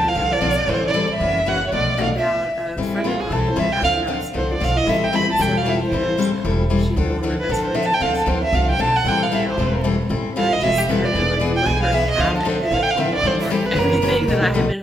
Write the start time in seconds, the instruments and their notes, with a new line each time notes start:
Already playing: upright bass D2
0.09 violin F5
0.15 upright bass C2, steel-string acoustic guitar D3 F3 C4 D4 A4
0.33 violin D5
0.41 upright bass B1, steel-string acoustic guitar D3 F3 C4 D4 A4
0.67 upright bass A1, steel-string acoustic guitar E3 G3 C4 E4 A4, violin C5
0.87 violin D5
0.94 steel-string acoustic guitar E3 G3 C4 E4 A4
1.15 violin E5
1.20 upright bass F#1, steel-string acoustic guitar C#3 E3 A#3 C#4 F#4
1.46 steel-string acoustic guitar C#3 E3 A#3 C#4 F#4, violin F#5
1.67 violin C#5
1.72 upright bass B1, steel-string acoustic guitar B2 F3 A3 D4 A4, violin D5
1.98 steel-string acoustic guitar B2 F3 A3 D4 A4
2.02 violin F5
2.18 violin E5
2.77 upright bass A1, steel-string acoustic guitar E3 G3 C4 E4 A4
2.95 violin E4
3.04 steel-string acoustic guitar E3 G3 C4 E4 A4, violin F4
3.21 violin G#4
3.30 upright bass B1, steel-string acoustic guitar E3 G3 C4 E4 A4, violin A4
3.49 violin C5
3.56 upright bass C2, steel-string acoustic guitar E3 G3 C4 E4 A4, violin E5
3.73 violin G5
3.82 upright bass D2, steel-string acoustic guitar D3 F3 C4 D4 A4, violin F5
4.07 steel-string acoustic guitar D3 F3 C4 D4 A4
4.33 upright bass C2, steel-string acoustic guitar D3 F3 C4 D4 A4, violin C5
4.53 violin D5
4.60 upright bass B1, steel-string acoustic guitar D3 F3 C4 D4 A4
4.65 violin F5
4.77 violin D#5
4.86 upright bass A1, steel-string acoustic guitar E3 G3 C4 E4 A4, violin E5
5.04 violin G5
5.12 steel-string acoustic guitar E3 G3 C4 E4 A4, violin B5
5.32 violin A5
5.39 upright bass E1, steel-string acoustic guitar E3 G3 C4 E4 A4, violin G5
5.58 violin F5
5.65 steel-string acoustic guitar E3 G3 C4 E4 A4
5.69 violin E5
5.83 violin C5
5.92 upright bass A1, steel-string acoustic guitar E3 G3 C4 E4 A4
6.18 steel-string acoustic guitar E3 G3 C4 E4 A4
6.44 upright bass E1, steel-string acoustic guitar E3 G3 C4 E4 A4
6.70 steel-string acoustic guitar E3 G3 C4 E4 A4
6.96 upright bass D2, steel-string acoustic guitar D3 F3 C4 D4 A4
7.23 steel-string acoustic guitar D3 F3 C4 D4 A4
7.40 violin B4
7.49 upright bass A1, steel-string acoustic guitar D3 F3 C4 D4 A4, violin A4
7.64 violin C5
7.74 steel-string acoustic guitar D3 F3 C4 D4 A4, violin E5
7.86 violin A5
7.94 violin G5
8.00 upright bass D2, steel-string acoustic guitar D3 F3 C4 D4 A4, violin F5
8.17 violin A4
8.26 upright bass D2, steel-string acoustic guitar D3 F3 C4 D4 A4, violin C5
8.44 violin E5
8.53 upright bass C2, steel-string acoustic guitar D3 F3 C4 D4 A4, violin F5
8.70 violin G5
8.79 upright bass B1, steel-string acoustic guitar D3 F3 C4 D4 A4, violin A5
8.96 violin F#5
9.04 upright bass A1, steel-string acoustic guitar E3 G3 C4 E4 A4
9.08 violin G5
9.23 violin F5
9.32 steel-string acoustic guitar E3 G3 C4 E4 A4, violin E5
9.49 violin C5
9.57 upright bass E1, steel-string acoustic guitar E3 G3 C4 E4 A4
9.84 steel-string acoustic guitar E3 G3 C4 E4 A4
10.09 upright bass A1, steel-string acoustic guitar E3 G3 C4 E4 A4
10.36 steel-string acoustic guitar E3 G3 C4 E4 A4, violin F5
10.53 violin D#5
10.62 upright bass E1, steel-string acoustic guitar E3 G3 C4 E4 A4, violin E5
10.78 violin G4
10.88 steel-string acoustic guitar E3 G3 C4 E4 A4, violin B4
11.05 violin D5
11.15 upright bass E1, steel-string acoustic guitar E3 B3 D4 G#4
11.40 steel-string acoustic guitar E3 B3 D4 G#4
11.56 violin G5
11.65 upright bass B1, steel-string acoustic guitar E3 B3 D4 G#4, violin G#5
11.83 violin F5
11.92 steel-string acoustic guitar E3 B3 D4 G#4, violin E5
12.10 violin D#5
12.18 upright bass D2, steel-string acoustic guitar D3 F3 C4 D4 A4, violin F5
12.37 violin A4
12.44 steel-string acoustic guitar D3 F3 C4 D4 A4, violin C5
12.62 violin E5
12.71 upright bass A1, steel-string acoustic guitar D3 F3 C4 D4 A4, violin F5
12.83 violin G5
12.91 violin F5
12.97 steel-string acoustic guitar D3 F3 C4 D4 A4, violin E5
13.15 violin D5
13.23 upright bass A1, steel-string acoustic guitar E3 G3 C4 E4 A4
13.27 violin C5
13.42 violin E4
13.50 steel-string acoustic guitar E3 G3 C4 E4 A4, violin G4
13.66 violin B4
13.75 upright bass F#1, steel-string acoustic guitar C#3 E3 A#3 C#4 F#4, violin A#4
14.02 steel-string acoustic guitar C#3 E3 A#3 C#4 F#4
14.28 upright bass B1, steel-string acoustic guitar B2 F3 A3 D4 A4
14.54 steel-string acoustic guitar B2 F3 A3 D4 A4